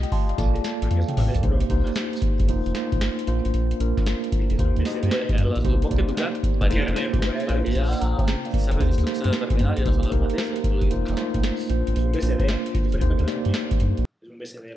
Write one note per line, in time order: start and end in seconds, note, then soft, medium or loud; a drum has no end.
0.00 0.39 A3 medium
0.00 0.38 F4 medium
0.00 0.40 G4 medium
0.00 0.04 D#5 loud
0.00 0.12 D#5 medium
0.00 0.11 G5 medium
0.00 closed hi-hat medium
0.12 0.28 F5 medium
0.12 0.29 A5 medium
0.12 0.36 C6 medium
0.12 kick medium
0.12 open hi-hat medium
0.29 0.38 D5 medium
0.29 0.55 F5 medium
0.29 closed hi-hat soft
0.38 0.58 A#1 loud
0.38 1.05 A#3 medium
0.38 1.05 F4 medium
0.38 0.65 A4 medium
0.38 0.65 D5 loud
0.38 0.63 A5 medium
0.38 kick loud
0.38 closed hi-hat medium
0.38 tambourine medium
0.56 closed hi-hat soft
0.64 snare medium
0.64 closed hi-hat medium
0.64 tambourine medium
0.82 0.89 A1 medium
0.82 closed hi-hat medium
0.91 1.04 F2 loud
0.91 1.15 F5 medium
0.91 closed hi-hat medium
0.91 high tom medium
1.08 1.17 G5 medium
1.08 closed hi-hat medium
1.08 mid tom medium
1.17 1.30 A1 medium
1.17 1.34 D5 medium
1.17 1.42 F5 medium
1.17 mid tom loud
1.17 open hi-hat medium
1.34 1.41 A#1 medium
1.34 1.60 A#4 medium
1.34 1.60 D5 medium
1.34 closed hi-hat soft
1.34 floor tom medium
1.43 1.63 C2 loud
1.43 1.66 A#3 medium
1.43 1.66 D#4 medium
1.43 1.67 G4 medium
1.43 1.67 C5 medium
1.43 kick loud
1.43 closed hi-hat medium
1.60 closed hi-hat medium
1.69 1.83 C2 medium
1.69 2.47 A#3 medium
1.69 2.48 D#4 medium
1.69 2.49 G4 medium
1.69 2.48 C5 medium
1.69 kick medium
1.69 closed hi-hat medium
1.87 closed hi-hat soft
1.96 snare loud
1.96 closed hi-hat medium
2.13 closed hi-hat medium
2.22 2.29 G1 soft
2.22 kick medium
2.22 closed hi-hat medium
2.40 2.46 G1 medium
2.40 kick medium
2.40 closed hi-hat medium
2.48 2.62 F1 loud
2.48 2.71 A#3 medium
2.48 2.72 D#4 medium
2.48 2.72 F4 medium
2.48 2.72 C5 medium
2.48 closed hi-hat medium
2.66 2.73 F1 medium
2.66 closed hi-hat soft
2.75 3.26 A#3 medium
2.75 3.28 D#4 medium
2.75 3.27 F4 medium
2.75 3.27 C5 medium
2.75 snare medium
2.75 closed hi-hat medium
2.92 2.99 A#1 medium
2.92 kick medium
2.92 closed hi-hat medium
3.01 snare loud
3.01 closed hi-hat medium
3.19 closed hi-hat soft
3.27 3.41 A#1 medium
3.27 3.73 A#3 medium
3.27 3.73 D4 medium
3.27 3.73 F4 medium
3.27 3.74 C5 medium
3.27 closed hi-hat medium
3.45 3.52 A1 medium
3.45 closed hi-hat soft
3.54 3.74 A#1 loud
3.54 closed hi-hat medium
3.71 closed hi-hat medium
3.80 3.93 A#1 medium
3.80 4.57 A#3 medium
3.80 4.59 D4 medium
3.80 4.59 F4 medium
3.80 4.60 A#4 medium
3.80 closed hi-hat medium
3.97 kick medium
3.97 closed hi-hat soft
4.06 snare loud
4.06 closed hi-hat medium
4.24 closed hi-hat medium
4.32 4.40 F1 soft
4.32 kick medium
4.32 closed hi-hat medium
4.50 4.57 F1 medium
4.50 closed hi-hat soft
4.59 4.72 D#2 loud
4.59 4.82 A#3 medium
4.59 4.82 D#4 medium
4.59 4.82 G4 medium
4.59 4.83 C5 medium
4.59 kick medium
4.59 closed hi-hat medium
4.76 4.83 D#2 medium
4.76 closed hi-hat soft
4.85 5.52 A#3 medium
4.85 5.52 D#4 medium
4.85 4.94 F#4 medium
4.85 5.53 D#5 medium
4.85 snare medium
4.85 closed hi-hat medium
4.92 5.56 G4 medium
5.03 5.10 G2 medium
5.03 closed hi-hat medium
5.11 snare loud
5.11 closed hi-hat medium
5.29 kick loud
5.29 closed hi-hat medium
5.38 5.51 G2 medium
5.38 closed hi-hat medium
5.56 5.63 A#1 loud
5.56 closed hi-hat soft
5.64 5.84 C2 loud
5.64 5.87 A#3 medium
5.64 5.87 D#4 medium
5.64 5.88 G4 medium
5.64 5.88 C5 medium
5.64 kick loud
5.64 closed hi-hat medium
5.82 closed hi-hat medium
5.90 6.04 C2 medium
5.90 6.68 A#3 medium
5.90 6.68 D#4 medium
5.90 6.70 G4 medium
5.90 6.70 D5 medium
5.90 kick medium
5.90 closed hi-hat medium
6.09 closed hi-hat medium
6.17 snare loud
6.17 closed hi-hat medium
6.35 closed hi-hat medium
6.43 6.51 G1 soft
6.43 kick medium
6.43 closed hi-hat medium
6.61 6.68 G1 medium
6.61 kick medium
6.61 closed hi-hat soft
6.69 6.83 F1 loud
6.69 6.92 A#3 medium
6.69 6.92 D#4 medium
6.69 6.93 F4 medium
6.69 6.93 C5 medium
6.69 closed hi-hat medium
6.88 6.94 F1 medium
6.88 closed hi-hat medium
6.95 7.47 A#3 medium
6.95 7.48 D#4 medium
6.95 7.47 F4 medium
6.95 7.48 C5 medium
6.95 snare medium
6.95 closed hi-hat medium
7.13 7.20 A#1 medium
7.13 kick medium
7.13 closed hi-hat medium
7.22 snare loud
7.22 closed hi-hat medium
7.40 closed hi-hat medium
7.48 7.62 A#1 medium
7.48 7.94 A#3 medium
7.48 7.94 D4 medium
7.48 7.94 F4 medium
7.48 7.95 C5 medium
7.48 closed hi-hat medium
7.66 7.73 A1 medium
7.66 closed hi-hat medium
7.75 7.95 A#1 loud
7.75 closed hi-hat medium
7.93 closed hi-hat medium
8.01 8.15 A#1 loud
8.01 8.18 G5 medium
8.01 8.18 A#5 medium
8.01 closed hi-hat medium
8.19 8.44 G5 medium
8.19 kick medium
8.19 closed hi-hat soft
8.28 snare loud
8.28 closed hi-hat medium
8.45 8.53 D5 medium
8.45 8.54 F5 medium
8.45 closed hi-hat medium
8.53 8.61 F1 soft
8.53 8.71 A#4 medium
8.53 8.71 D5 medium
8.53 kick medium
8.53 closed hi-hat medium
8.71 8.78 F1 medium
8.71 8.97 A4 medium
8.71 8.80 C5 medium
8.71 closed hi-hat medium
8.80 8.93 D#2 loud
8.80 9.03 A#3 medium
8.80 9.03 D#4 medium
8.80 9.03 G4 medium
8.80 9.03 C5 medium
8.80 kick loud
8.80 closed hi-hat medium
8.98 9.05 D#2 medium
8.98 closed hi-hat soft
9.06 9.73 A#3 medium
9.06 9.74 D#4 medium
9.06 9.74 G4 medium
9.06 9.74 C5 medium
9.06 snare medium
9.06 closed hi-hat medium
9.24 9.31 G2 medium
9.24 closed hi-hat medium
9.33 snare loud
9.33 closed hi-hat medium
9.50 kick loud
9.50 closed hi-hat soft
9.59 9.73 G2 medium
9.59 closed hi-hat medium
9.77 9.84 A#1 medium
9.77 closed hi-hat medium
9.85 10.05 C2 loud
9.85 10.08 A#3 medium
9.85 10.08 D#4 medium
9.85 10.09 G4 medium
9.85 10.09 C5 medium
9.85 kick loud
9.85 closed hi-hat medium
10.03 closed hi-hat medium
10.11 10.25 C2 medium
10.11 10.89 A#3 medium
10.11 10.90 D#4 medium
10.11 10.91 G4 medium
10.11 10.91 A#4 medium
10.11 kick medium
10.11 closed hi-hat medium
10.30 closed hi-hat medium
10.38 snare loud
10.38 closed hi-hat medium
10.56 closed hi-hat medium
10.64 10.71 G1 soft
10.64 kick medium
10.64 closed hi-hat medium
10.81 10.89 G1 medium
10.81 kick medium
10.81 closed hi-hat medium
10.90 11.04 F1 loud
10.90 11.13 A#3 medium
10.90 11.14 D#4 medium
10.90 11.14 F4 medium
10.90 11.14 C5 medium
10.90 closed hi-hat medium
11.08 11.15 F1 medium
11.08 closed hi-hat medium
11.16 11.25 A3 medium
11.16 11.70 D#4 medium
11.16 11.69 F4 medium
11.16 11.69 C5 medium
11.16 snare medium
11.16 closed hi-hat medium
11.23 11.68 A#3 medium
11.34 11.41 A#1 medium
11.34 kick medium
11.34 closed hi-hat medium
11.43 snare loud
11.43 closed hi-hat medium
11.61 closed hi-hat medium
11.69 11.83 A#1 medium
11.69 12.15 A#3 medium
11.69 12.15 D4 medium
11.69 12.16 F4 medium
11.69 12.16 C5 medium
11.69 closed hi-hat medium
11.87 11.94 A1 medium
11.87 closed hi-hat soft
11.96 12.16 A#1 loud
11.96 closed hi-hat medium
12.14 closed hi-hat medium
12.22 12.36 A#1 loud
12.22 13.00 A#3 medium
12.22 13.01 D4 medium
12.22 13.01 F4 medium
12.22 13.01 C5 medium
12.22 closed hi-hat medium
12.39 kick medium
12.39 closed hi-hat soft
12.48 snare loud
12.48 closed hi-hat medium
12.66 closed hi-hat medium
12.75 12.82 F1 soft
12.75 kick medium
12.75 closed hi-hat medium
12.92 13.00 F1 medium
12.92 closed hi-hat medium
13.01 13.14 D#2 loud
13.01 13.24 A#3 medium
13.01 13.24 D#4 medium
13.01 13.24 G4 medium
13.01 13.25 C5 loud
13.01 kick medium
13.01 closed hi-hat medium
13.19 13.26 D#2 loud
13.19 closed hi-hat soft
13.27 13.95 A#3 medium
13.27 13.95 D#4 medium
13.27 13.95 G4 medium
13.27 13.95 D5 medium
13.27 snare medium
13.27 closed hi-hat medium
13.45 13.52 G2 medium
13.45 closed hi-hat medium
13.54 snare loud
13.54 closed hi-hat medium
13.71 kick loud
13.71 closed hi-hat medium
13.80 13.94 G2 medium
13.80 closed hi-hat medium
13.97 14.05 A#1 medium
13.97 closed hi-hat soft